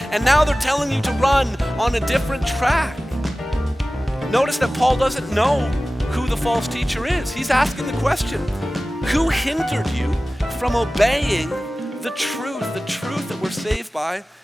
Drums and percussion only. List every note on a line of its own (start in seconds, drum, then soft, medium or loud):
0.21 closed hi-hat medium
0.21 high conga medium
0.21 low conga medium
0.36 kick medium
0.36 closed hi-hat medium
0.49 kick loud
0.49 closed hi-hat loud
0.49 muted conga soft
0.49 low conga medium
0.77 closed hi-hat medium
0.77 muted conga soft
0.77 high conga medium
0.91 closed hi-hat medium
1.04 snare loud
1.04 clap medium
1.18 closed hi-hat soft
1.18 high conga medium
1.32 kick medium
1.32 closed hi-hat medium
1.32 muted conga soft
1.46 closed hi-hat medium
1.59 kick loud
1.59 closed hi-hat loud
1.59 muted conga soft
1.87 kick medium
1.87 closed hi-hat medium
2.01 closed hi-hat medium
2.01 high conga medium
2.15 snare loud
2.15 clap medium
2.15 muted conga soft
2.15 high conga medium
2.41 kick medium
2.41 closed hi-hat medium
2.41 muted conga soft
2.41 high conga medium
2.41 low conga medium
2.56 closed hi-hat medium
2.69 kick loud
2.69 closed hi-hat loud
2.69 muted conga soft
2.69 low conga medium
2.97 closed hi-hat medium
2.97 muted conga soft
2.97 high conga medium
3.11 closed hi-hat medium
3.25 snare loud
3.25 clap medium
3.25 muted conga soft
3.38 closed hi-hat soft
3.38 high conga medium
3.53 kick medium
3.53 closed hi-hat medium
3.66 closed hi-hat medium
3.79 kick loud
3.79 closed hi-hat medium
4.08 kick loud
4.08 closed hi-hat medium
4.08 muted conga soft
4.21 closed hi-hat medium
4.21 high conga medium
4.35 snare medium
4.35 muted conga soft
4.35 high conga medium
4.62 snare medium
4.62 high conga medium
4.62 low conga medium
4.77 snare medium
4.90 kick loud
4.90 closed hi-hat loud
4.90 low conga medium
5.18 closed hi-hat medium
5.18 muted conga soft
5.18 high conga medium
5.32 closed hi-hat soft
5.45 snare loud
5.45 clap medium
5.59 closed hi-hat soft
5.59 high conga medium
5.73 kick medium
5.73 closed hi-hat medium
5.86 closed hi-hat medium
6.00 kick loud
6.00 closed hi-hat medium
6.28 kick medium
6.28 closed hi-hat medium
6.28 muted conga soft
6.42 closed hi-hat medium
6.42 high conga medium
6.55 snare loud
6.55 clap loud
6.55 high conga medium
6.82 kick medium
6.82 closed hi-hat medium
6.82 muted conga soft
6.82 high conga medium
6.82 low conga medium
6.97 closed hi-hat medium
7.10 kick loud
7.10 closed hi-hat loud
7.10 muted conga soft
7.10 low conga medium
7.38 closed hi-hat medium
7.38 high conga medium
7.52 closed hi-hat medium
7.65 snare loud
7.65 clap medium
7.65 muted conga soft
7.79 high conga medium
7.92 closed hi-hat medium
7.92 muted conga soft
8.07 closed hi-hat medium
8.20 kick loud
8.20 closed hi-hat medium
8.48 kick medium
8.48 closed hi-hat medium
8.62 closed hi-hat soft
8.62 high conga medium
8.75 snare loud
8.75 clap medium
8.75 muted conga soft
8.75 high conga medium
8.89 closed hi-hat soft
9.02 closed hi-hat medium
9.02 high conga medium
9.02 low conga medium
9.17 kick medium
9.17 closed hi-hat medium
9.30 kick loud
9.30 closed hi-hat loud
9.30 low conga medium
9.58 closed hi-hat medium
9.58 muted conga soft
9.58 high conga medium
9.72 closed hi-hat medium
9.85 snare loud
9.85 clap medium
9.85 muted conga soft
9.99 high conga medium
10.12 kick medium
10.12 closed hi-hat medium
10.12 muted conga soft
10.26 closed hi-hat medium
10.40 kick loud
10.40 closed hi-hat loud
10.40 muted conga soft
10.68 kick loud
10.68 closed hi-hat medium
10.68 muted conga soft
10.82 closed hi-hat medium
10.82 high conga medium
10.95 snare loud
10.95 clap medium
10.95 muted conga soft
10.95 high conga medium
11.22 kick medium
11.22 closed hi-hat medium
11.22 muted conga soft
11.22 high conga medium
11.22 low conga medium
11.37 closed hi-hat medium
12.61 snare medium
12.75 snare soft
12.89 snare medium
13.03 snare medium
13.16 snare medium
13.30 snare medium
13.44 snare medium
13.57 snare medium
13.71 kick loud
13.71 crash loud
13.71 low conga medium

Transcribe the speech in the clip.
And now they're telling you to run on a different track. Notice that Paul doesn't know who the false teacher is. He's asking the question Who hindered you from obeying the truth, the truth that we're saved by